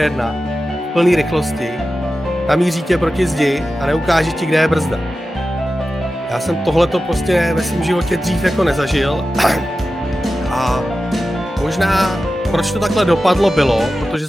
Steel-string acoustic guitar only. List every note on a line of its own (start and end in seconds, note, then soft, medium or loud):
0.02 0.24 D3 medium
0.02 0.21 A3 medium
0.02 0.22 D4 medium
0.02 0.24 F#4 medium
0.02 0.25 A4 medium
0.22 0.34 A3 medium
0.22 0.35 D4 medium
0.22 0.34 F#4 medium
0.26 0.33 A4 medium
0.34 0.44 D4 soft
0.34 0.45 F#4 soft
0.34 0.45 A4 soft
0.44 0.67 D3 medium
0.44 0.65 A3 medium
0.44 0.67 D4 medium
0.44 0.68 F#4 medium
0.44 0.68 A4 medium
0.66 0.78 A3 medium
0.66 0.79 D4 medium
0.66 0.78 F#4 medium
0.66 0.76 A4 medium
0.78 1.01 D4 soft
0.78 1.00 F#4 soft
0.78 0.99 A4 soft
1.00 1.10 D4 soft
1.00 1.11 F#4 soft
1.00 1.11 A4 soft
1.10 1.22 A3 medium
1.10 1.23 D4 medium
1.10 1.21 F#4 medium
1.10 1.19 A4 medium
1.21 1.56 D4 soft
1.21 1.56 F#4 soft
1.21 1.55 A4 medium
1.55 1.67 A3 medium
1.55 1.68 D4 medium
1.55 1.67 F#4 medium
1.55 1.66 A4 medium
1.67 1.78 D4 soft
1.67 1.79 F#4 soft
1.67 1.79 A4 soft
1.78 2.01 C3 medium
1.78 2.00 F3 medium
1.78 2.00 D4 medium
1.78 2.02 F4 medium
1.78 2.02 A4 medium
2.01 2.12 F3 medium
2.01 2.13 D4 medium
2.01 2.11 F4 medium
2.01 2.11 A4 medium
2.12 2.24 D4 soft
2.12 2.24 F4 soft
2.12 2.23 A4 soft
2.24 2.46 C3 medium
2.24 2.45 F3 medium
2.24 2.45 D4 medium
2.24 2.47 F4 medium
2.24 2.47 A4 medium
2.46 2.57 F3 medium
2.46 2.57 D4 medium
2.46 2.57 F4 medium
2.46 2.56 A4 medium
2.58 2.81 D4 soft
2.58 2.80 F4 soft
2.58 2.79 A4 soft
2.80 2.90 D4 soft
2.80 2.90 F4 soft
2.80 2.91 A4 soft
2.89 3.01 F3 soft
2.89 3.02 D4 medium
2.89 3.00 F4 medium
2.89 2.99 A4 medium
3.00 3.33 D4 soft
3.00 3.34 F4 soft
3.00 3.34 A4 medium
3.33 3.45 F3 medium
3.33 3.46 D4 medium
3.33 3.46 F4 medium
3.33 3.46 A4 medium
3.47 3.59 D4 soft
3.47 3.59 F4 soft
3.47 3.58 A4 soft
3.59 3.80 A#2 medium
3.59 3.80 D3 medium
3.59 3.78 F3 medium
3.59 3.79 C4 medium
3.59 3.80 D4 medium
3.59 3.81 A#4 medium
3.79 3.90 F3 medium
3.79 3.91 C4 medium
3.79 3.91 D4 medium
3.79 3.90 A#4 medium
3.91 4.01 F3 soft
3.91 4.02 C4 soft
3.91 4.02 D4 medium
3.91 4.02 A#4 soft
4.01 4.24 A#2 medium
4.01 4.24 D3 medium
4.01 4.22 F3 medium
4.01 4.23 C4 medium
4.01 4.24 D4 medium
4.01 4.25 A#4 medium
4.23 4.35 F3 medium
4.23 4.35 C4 medium
4.23 4.35 D4 medium
4.23 4.33 A#4 medium
4.34 4.58 F3 soft
4.34 4.58 C4 soft
4.34 4.57 D4 soft
4.34 4.57 A#4 medium
4.58 4.65 F3 soft
4.58 4.67 C4 soft
4.58 4.68 D4 soft
4.58 4.68 A#4 medium
4.67 4.78 F3 medium
4.67 4.79 C4 medium
4.67 4.79 D4 medium
4.67 4.77 A#4 medium
4.79 5.12 F3 soft
4.79 5.13 C4 medium
4.79 5.13 D4 medium
4.79 5.12 A#4 medium
5.13 5.35 F3 medium
5.13 5.34 C4 medium
5.13 5.34 D4 medium
5.13 5.36 A#4 medium
5.34 5.57 C3 medium
5.34 5.56 G3 medium
5.34 5.56 C4 medium
5.34 5.57 E4 medium
5.34 5.58 C5 medium
5.57 5.68 G3 medium
5.57 5.68 C4 medium
5.57 5.67 E4 medium
5.57 5.65 C5 medium
5.66 5.79 C4 soft
5.66 5.79 E4 soft
5.66 5.78 C5 medium
5.78 6.01 C3 medium
5.78 6.01 G3 medium
5.78 6.01 C4 medium
5.78 6.02 E4 medium
5.78 6.02 C5 medium
6.02 6.13 G3 medium
6.02 6.13 C4 medium
6.02 6.12 E4 medium
6.02 6.10 C5 medium
6.12 6.36 C4 soft
6.12 6.35 E4 soft
6.12 6.33 C5 soft
6.35 6.46 E4 soft
6.35 6.46 C5 soft
6.39 6.45 C4 soft
6.45 6.57 G3 medium
6.45 6.57 C4 medium
6.45 6.58 E4 medium
6.45 6.56 C5 medium
6.57 6.91 C4 soft
6.57 6.91 E4 soft
6.57 6.90 C5 medium
6.91 7.12 G3 medium
6.91 7.12 C4 medium
6.91 7.13 E4 medium
6.91 7.14 C5 medium
7.12 7.34 D3 medium
7.12 7.33 A3 medium
7.12 7.34 D4 medium
7.12 7.35 F#4 medium
7.12 7.35 A4 medium
7.34 7.45 A3 medium
7.34 7.46 D4 medium
7.34 7.45 F#4 medium
7.34 7.43 A4 medium
7.44 7.56 D4 soft
7.44 7.56 F#4 soft
7.44 7.56 A4 soft
7.56 7.79 D3 medium
7.56 7.78 A3 medium
7.56 7.79 D4 medium
7.56 7.79 F#4 medium
7.56 7.80 A4 medium
7.79 7.90 A3 medium
7.79 7.90 D4 medium
7.79 7.88 F#4 medium
7.79 7.87 A4 medium
7.88 8.13 D4 soft
7.88 8.12 F#4 soft
7.88 8.11 A4 soft
8.12 8.23 D4 soft
8.12 8.24 F#4 soft
8.12 8.23 A4 medium
8.23 8.34 A3 medium
8.23 8.34 D4 medium
8.23 8.33 F#4 medium
8.23 8.31 A4 medium
8.32 8.68 D4 soft
8.32 8.68 F#4 medium
8.32 8.67 A4 medium
8.68 8.79 A3 medium
8.68 8.79 D4 medium
8.68 8.79 F#4 medium
8.68 8.77 A4 medium
8.78 8.91 D4 soft
8.78 8.91 F#4 soft
8.78 8.90 A4 soft
8.90 9.12 C3 medium
8.90 9.12 F3 medium
8.90 9.13 D4 medium
8.90 9.13 F4 medium
8.90 9.14 A4 medium
9.13 9.24 F3 medium
9.13 9.24 D4 medium
9.13 9.24 F4 medium
9.13 9.23 A4 medium
9.24 9.35 D4 soft
9.24 9.36 F4 soft
9.24 9.35 A4 soft
9.35 9.57 C3 medium
9.35 9.56 F3 medium
9.35 9.56 D4 medium
9.35 9.58 F4 medium
9.35 9.58 A4 medium
9.57 9.68 F3 medium
9.57 9.68 D4 medium
9.57 9.69 F4 medium
9.57 9.68 A4 medium
9.69 9.92 D4 soft
9.69 9.92 F4 soft
9.69 9.91 A4 medium
9.92 10.02 D4 soft
9.92 10.03 F4 medium
9.92 10.02 A4 medium
10.03 10.13 F3 medium
10.03 10.13 D4 medium
10.03 10.13 F4 medium
10.03 10.12 A4 medium
10.13 10.47 D4 soft
10.13 10.47 F4 soft
10.13 10.46 A4 medium
10.47 10.58 F3 medium
10.47 10.58 D4 medium
10.47 10.58 F4 medium
10.47 10.57 A4 medium
10.58 10.70 D4 soft
10.58 10.70 F4 soft
10.58 10.69 A4 soft
10.70 10.91 A#2 medium
10.70 10.91 D3 medium
10.70 10.90 F3 medium
10.70 10.91 C4 medium
10.70 10.92 D4 medium
10.70 10.92 A#4 medium
10.92 11.02 F3 medium
10.92 11.02 C4 medium
10.92 11.03 D4 medium
10.92 11.02 A#4 medium
11.03 11.13 F3 soft
11.03 11.13 C4 medium
11.03 11.13 D4 soft
11.03 11.13 A#4 medium
11.12 11.35 A#2 medium
11.12 11.35 D3 medium
11.12 11.33 F3 medium
11.12 11.35 C4 medium
11.12 11.35 D4 medium
11.12 11.36 A#4 medium
11.35 11.46 F3 medium
11.35 11.46 C4 medium
11.35 11.46 D4 medium
11.35 11.45 A#4 medium
11.46 11.70 F3 soft
11.46 11.69 C4 soft
11.46 11.68 D4 soft
11.46 11.67 A#4 medium
11.68 11.78 F3 soft
11.68 11.78 C4 soft
11.68 11.79 D4 medium
11.68 11.79 A#4 medium
11.79 11.90 F3 medium
11.79 11.90 C4 medium
11.79 11.91 D4 medium
11.79 11.89 A#4 medium
11.91 12.22 F3 soft
11.91 12.23 C4 soft
11.91 12.24 D4 soft
11.91 12.24 A#4 medium
12.23 12.45 F3 medium
12.23 12.45 C4 medium
12.23 12.44 D4 medium
12.23 12.46 A#4 medium
12.44 12.67 G2 medium
12.44 12.68 D3 medium
12.44 12.66 G3 medium
12.44 12.67 B3 medium
12.44 12.67 D4 medium
12.44 12.68 B4 medium
12.67 12.78 G3 medium
12.67 12.79 B3 medium
12.67 12.79 D4 medium
12.67 12.78 B4 medium
12.80 12.91 G3 soft
12.80 12.91 B3 soft
12.80 12.91 D4 soft
12.80 12.91 B4 medium
12.91 13.13 G2 medium
12.91 13.13 D3 medium
12.91 13.13 G3 medium
12.91 13.14 B3 medium
12.91 13.14 D4 medium
12.91 13.14 B4 medium
13.14 13.24 G3 medium
13.14 13.25 B3 medium
13.14 13.25 D4 medium
13.14 13.23 B4 medium
13.25 13.48 G3 medium
13.25 13.47 B3 medium
13.25 13.47 D4 medium
13.25 13.46 B4 medium
13.48 13.58 G3 soft
13.48 13.59 B3 medium
13.48 13.59 D4 medium
13.48 13.58 B4 medium
13.59 13.69 G3 medium
13.59 13.69 B3 medium
13.59 13.69 D4 medium
13.59 13.68 B4 medium
13.69 14.02 G3 soft
13.69 14.03 B3 medium
13.69 14.02 D4 medium
13.69 14.02 B4 medium
14.03 14.16 G3 medium
14.03 14.16 B3 medium
14.03 14.16 D4 medium
14.03 14.16 B4 medium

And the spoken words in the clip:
1 v plné rychlosti, namíří tě proti zdi a neukáže ti, kde je brzda. Já jsem tohleto prostě ve svém životě dřív jako nezažil a možná proč to takhle dopadlo bylo, protože